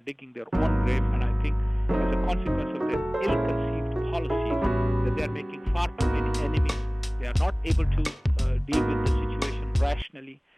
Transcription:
0.52 G#1 F#3 A#3 B3
0.57 D#4
1.89 F1 F#3 A3 C4
1.94 D#4
2.46 F1 C4 D#4
2.80 D#4 F#4
2.93 F1 F#4 A4
3.14 A4 C5
3.25 A#1 G#3 A#3 C#4
3.30 E4
3.96 F#4
4.30 E4 G#4
4.50 C#4 E4
4.62 A1 G3 B3 C#4
4.66 F#4
5.19 A1
5.66 A1
5.98 G#1 A#3 B3 D#4, kick, closed hi-hat
6.03 F#4
6.34 closed hi-hat
6.57 kick
6.69 cross-stick, closed hi-hat
7.03 closed hi-hat
7.36 kick, closed hi-hat
7.70 F#1, kick, closed hi-hat
8.05 cross-stick, closed hi-hat
8.26 kick
8.39 F#1, closed hi-hat
8.72 G#1 A#3 B3 D#4, closed hi-hat
8.76 F#4
9.06 kick, closed hi-hat
9.42 cross-stick, closed hi-hat
9.75 kick, closed hi-hat

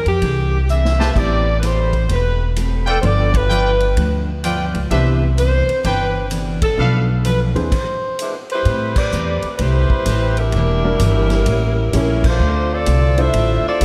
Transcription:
0.06 F2 G4, ride
0.22 C2 E3 C4 D4 G#4, kick, ride
0.69 E3 C4 D4 G#4 E5, hi-hat pedal
0.85 snare
0.99 G4 B4 C5 A5, snare
1.15 A1 A3 B3 C4 E4 G4 B4 D5, kick, crash
1.59 A3 C4 B4, snare, hi-hat pedal, ride
1.64 G4 B4 C5
1.93 kick, ride
2.09 E1 A3 C4 G4 B4, kick, ride
2.13 B4
2.56 A3 C4 G4 B4, hi-hat pedal, ride
2.86 F4 A4 B4 D5 G5, ride
3.01 G1 G2 F3 B3 D4 F4 A4 C5 D5, kick, ride
3.34 B4, kick, ride
3.50 G2 F3 B3 D4 F4 B4 D5 G5, hi-hat pedal
3.80 ride
3.97 D2 G2 F3 B3 D4, kick, ride
4.44 G2 F3 B3 D4 F4 B4 D5 G5, hi-hat pedal, ride
4.74 C#2, ride
4.91 C2 C3 E3 B3 D4 E4 G4 B4 C5 E5, kick, ride
5.37 C3 E3 B3 D4 C5, hi-hat pedal, ride
5.68 muted upright bass stroke, ride
5.83 G1 C3 E3 B3 D4 B4 C5 G5, kick, ride
6.30 C3 E3 B3 D4, hi-hat pedal, ride
6.62 A4, kick, ride
6.78 B1 B2 F3 A3 B3 D4 F4 A4 B4 F5
7.25 B2 F3 A3 D4 B4, hi-hat pedal, ride
7.55 D#2 E3 C4 D4 G#4 B4 C5, ride
7.72 kick, crash, ride
8.19 G#3 D4 E4 B4, hi-hat pedal, ride
8.50 G3 E4 B4 C5, ride
8.65 A2 A3 C4 G4 B4, kick, ride
8.96 C4 G4 B4 D5, kick, crash
9.12 E2 A3 C4 G4 B4, hi-hat pedal
9.42 muted upright bass stroke, ride
9.57 C2 A3 E4 B4, kick, ride
9.61 G3 C4 G4 B4 C5
9.90 muted upright bass stroke, kick
10.06 A1 A3 C4 G4 B4, kick, hi-hat pedal, ride
10.37 G3 D4 E4 A#4, ride
10.52 E1 E3 A#3, kick, ride
10.56 D4 G4
10.84 G3 D4 E4 F#4 A#4
10.99 G1 E3 A#3 D4 G4, kick, hi-hat pedal, ride
11.30 snare, ride
11.46 A1 A2 G3 A#3 C#4, kick, ride
11.93 A#1 A2 G3 A3 A#3 C#4 E4 G4 A#4 C#5, kick, hi-hat pedal, ride
12.24 A3 D4 F4, kick, crash
12.28 C5
12.39 D2 D3 A3 C4 F4
12.73 C4 F4 A4 D5
12.86 C2 D3 A3 C4 F4, kick, hi-hat pedal, ride
13.18 A3 D4 E4 F4 A4 C5 E5, ride
13.33 A1 D3 A3 C4 F4, kick, ride
13.64 C4 F4 A4, muted upright bass stroke
13.68 D5
13.81 B1 F4, kick, hi-hat pedal, ride

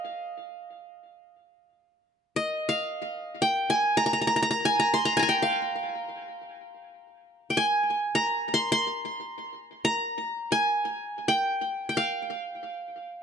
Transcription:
Already playing: F5
2.36 D#5
2.69 F5
3.42 G5
3.70 G#5
3.97 A#5
4.06 A#5
4.13 A#5
4.21 A#5
4.27 A#5
4.36 A#5
4.42 A#5
4.51 A#5
4.65 G#5
4.80 A#5
4.94 C6
5.05 A#5
5.17 G#5 A#5
5.23 G#5
5.29 G5
5.42 F5
7.50 G5
7.57 G#5
8.15 A#5
8.54 C6
8.72 C6
9.85 A#5
10.52 G#5
11.28 G5
11.89 G5
11.97 F5

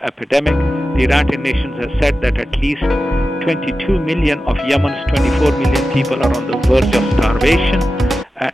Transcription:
0.45 C#2 E3 C#4 D#4 B4
0.95 B1
1.05 C#2
1.53 B1
1.83 G#1
1.93 G#1
2.23 G#1
2.52 E1
2.81 F#1 F#3 C#4 E4 A#4
2.90 B4
3.11 E1
3.70 E1
3.89 E1
4.18 G#1
4.47 F#1
4.59 E5
4.77 F#2
4.88 G#5
5.06 B1
5.16 C#2 E3 C#4 D#4 B4, kick, closed hi-hat, crash, cowbell
5.46 muted clean electric guitar stroke, closed hi-hat
5.65 C#2 B3, kick, closed hi-hat
5.75 C#3 C#4, snare, clap, closed hi-hat, cowbell
5.94 C#3, muted clean electric guitar stroke
6.05 closed hi-hat, cowbell
6.23 C#2 C#4, closed hi-hat
6.34 closed hi-hat, cowbell
6.53 B3
6.63 C#2, muted clean electric guitar stroke, kick, closed hi-hat, cowbell
6.82 G#3, kick, snare, closed hi-hat
6.93 E3 G#3 C#4 D#4 B4, snare, clap, closed hi-hat, cowbell
7.11 B1, kick
7.22 F#1, muted clean electric guitar stroke, closed hi-hat
7.41 E1 B3, closed hi-hat
7.52 F#1 F#3 C#4 E4 F#4 B4, kick, closed hi-hat, cowbell
7.81 muted clean electric guitar stroke, closed hi-hat
8.00 F#1 B3, kick, closed hi-hat
8.11 F#2 C#4, snare, clap, closed hi-hat, cowbell

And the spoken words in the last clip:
epidemic. The United Nations has said that at least 22 million of Yemen's 24 million people are on the verge of starvation. Uh,